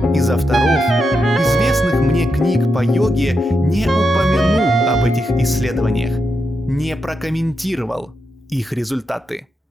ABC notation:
X:1
M:4/4
L:1/16
Q:"Swing 16ths" 1/4=125
K:Bbdor
V:1 name="Soprano saxophone"
z4 a g f e d F A d4- d- | d z12 z3 | d4 e2 f4 z6 | z16 |
z16 |]
V:2 name="Reed electric piano"
[CDFA]2 z2 [CDFG]2 z2 [CDFG]2 z2 [B,DFB]2 z2 | [CDFG]2 z2 [CDFG]2 z2 [CDFG]2 z2 [CDFA]2 z2 | [B,DFA]2 z2 [CDFB]2 z2 [CDFA]2 z2 [CDFG]2 z2 | [CDFA]16- |
[CDFA]16 |]
V:3 name="Fingered electric bass" clef=bass
F,,3 D,,2 E,, z B,, z B,,, B,, z B,,,2 A,,, z | B,,,3 D,, z B,,2 B,,2 A,,,2 F,, z F,,2 A,,, | F,,3 D,,2 E,, z B,, z B,,, B,, z B,,,2 A,,, z | B,,,16- |
B,,,16 |]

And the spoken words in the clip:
из авторов известных мне книг по йоге не упомянул об этих исследованиях, не прокомментировал их результаты.